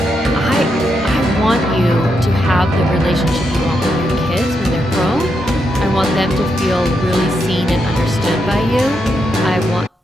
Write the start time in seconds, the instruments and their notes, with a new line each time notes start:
Already playing: clean electric guitar D#3 G3 A#3 G4, distorted electric guitar D#3, twelve-string acoustic guitar A#3, lead electric guitar F5
0.00 fingered electric bass D#2, distorted electric guitar A#3 D#4, twelve-string acoustic guitar G4
0.24 fingered electric bass D#2, clean electric guitar D#3 G3 A#3 D4 G4, kick, crash
0.52 clean electric guitar D#3 G3 A#3 G4, distorted electric guitar D#3 A#3 D#4, fingered electric bass D#3, twelve-string acoustic guitar A#3, lead electric guitar D#5, snare, crash
0.78 fingered electric bass D2, twelve-string acoustic guitar A#3, distorted electric guitar A#3 D#4, crash
1.06 fingered electric bass C2, clean electric guitar C3 G3 E4 G4, distorted electric guitar C3 G3 C4, twelve-string acoustic guitar E3, lead electric guitar E5, kick, snare
1.21 snare
1.35 fingered electric bass C2, twelve-string acoustic guitar G4
1.49 snare
1.62 fingered electric bass C2, twelve-string acoustic guitar E4, high tom
1.89 fingered electric bass A1, distorted electric guitar G3 C4, high tom
2.04 mid tom
2.18 fingered electric bass C2, distorted electric guitar C3 G3 C4, twelve-string acoustic guitar G4
2.31 mid tom
2.44 fingered electric bass C3, clean electric guitar C3 G3 B3 E4 G4, twelve-string acoustic guitar E4, mid tom
2.70 fingered electric bass G2, clean electric guitar C3 G3 E4 G4, distorted electric guitar C3 G3, twelve-string acoustic guitar E3, mid tom
2.75 distorted electric guitar C4
2.87 floor tom
3.00 fingered electric bass D2, distorted electric guitar G3 C4, twelve-string acoustic guitar B3, floor tom
3.13 floor tom
3.26 fingered electric bass E1, distorted electric guitar E2 B2 E3, twelve-string acoustic guitar B3, lead electric guitar B4, kick, crash
3.52 fingered electric bass E1, distorted electric guitar E3, lead electric guitar C5, kick, ride
3.56 distorted electric guitar B2, twelve-string acoustic guitar G4
3.80 fingered electric bass E1, distorted electric guitar E2 B2 E3, lead electric guitar D5, snare, ride
3.84 twelve-string acoustic guitar D4
4.09 fingered electric bass E1, distorted electric guitar B2 E3, twelve-string acoustic guitar B3, kick, ride
4.33 fingered electric bass D2, distorted electric guitar E2, lead electric guitar E5, ride
4.38 distorted electric guitar B2 E3, twelve-string acoustic guitar B3
4.65 fingered electric bass B1, distorted electric guitar B2 E3, twelve-string acoustic guitar B3, kick, ride
4.91 fingered electric bass E1, distorted electric guitar E2 B2 E3, twelve-string acoustic guitar D4, snare, ride
5.14 lead electric guitar C5
5.19 fingered electric bass E1, distorted electric guitar B2 E3, twelve-string acoustic guitar B3, ride
5.44 fingered electric bass E1, distorted electric guitar E2, twelve-string acoustic guitar B3, lead electric guitar B4, kick, ride
5.48 distorted electric guitar B2 E3
5.74 fingered electric bass E1, distorted electric guitar E3, twelve-string acoustic guitar G4, kick, ride
5.78 distorted electric guitar B2
5.99 distorted electric guitar E2, twelve-string acoustic guitar D4, lead electric guitar D5
6.03 fingered electric bass E1, distorted electric guitar B2 E3, snare, ride
6.27 fingered electric bass E1, distorted electric guitar E3, twelve-string acoustic guitar B3, lead electric guitar D5, kick, ride
6.33 distorted electric guitar B2
6.57 fingered electric bass E1, distorted electric guitar E2 B2, twelve-string acoustic guitar B3, ride
6.61 distorted electric guitar E3
6.84 fingered electric bass A1, distorted electric guitar E3, twelve-string acoustic guitar B3, kick, ride
6.88 distorted electric guitar B2
7.12 fingered electric bass B1, distorted electric guitar E2 B2, twelve-string acoustic guitar D4, snare, ride
7.16 distorted electric guitar E3
7.40 fingered electric bass G#1, distorted electric guitar B2 E3, twelve-string acoustic guitar B3, ride
7.68 fingered electric bass A1, distorted electric guitar A2 E3 A3, twelve-string acoustic guitar E3, lead electric guitar A4, kick, crash
7.95 fingered electric bass A1, distorted electric guitar E3 A3, twelve-string acoustic guitar G4, lead electric guitar B4, kick, ride
8.23 fingered electric bass A1, distorted electric guitar A2 E3 A3, twelve-string acoustic guitar C#4, snare, ride
8.50 fingered electric bass A1, distorted electric guitar E3 A3, twelve-string acoustic guitar A3, kick, ride
8.77 fingered electric bass G2, distorted electric guitar A2 E3, twelve-string acoustic guitar E3, lead electric guitar C#5, ride
8.82 distorted electric guitar A3
9.04 fingered electric bass E1, twelve-string acoustic guitar A3, distorted electric guitar A3, kick, ride
9.09 distorted electric guitar E3
9.32 fingered electric bass A1, distorted electric guitar A2 E3, twelve-string acoustic guitar C#4, snare, ride
9.37 distorted electric guitar A3
9.59 fingered electric bass A1, twelve-string acoustic guitar A3, distorted electric guitar A3, ride
9.63 distorted electric guitar E3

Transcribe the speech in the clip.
I I want you to have the relationship you want with your kids when they're grown. I want them to feel really seen and understood by you. I want